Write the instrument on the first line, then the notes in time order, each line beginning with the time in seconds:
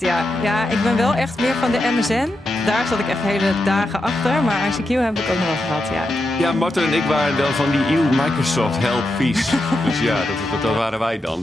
overdriven electric guitar
0.05 E2
0.71 G2
1.13 E2
1.39 E2
1.80 D3
2.05 E2
2.46 A2
2.73 E2
3.40 G2
3.82 E2
4.07 E2
4.50 D3
4.75 E2
5.16 A2
5.41 A2
6.09 C3
6.52 A2
6.78 A2
7.18 G2
7.44 G2
8.12 E2
8.81 G2
9.22 E2
9.48 E2
9.90 D3
10.16 D3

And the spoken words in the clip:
Ja, ja ik ben wel echt meer van de MSN. Daar zat ik echt hele dagen achter. Maar ICQ heb ik ook nog wel gehad, ja. Ja, Martin en ik waren dan van die eeuw Microsoft help vies. dus ja, dat, dat, dat, waren wij dan.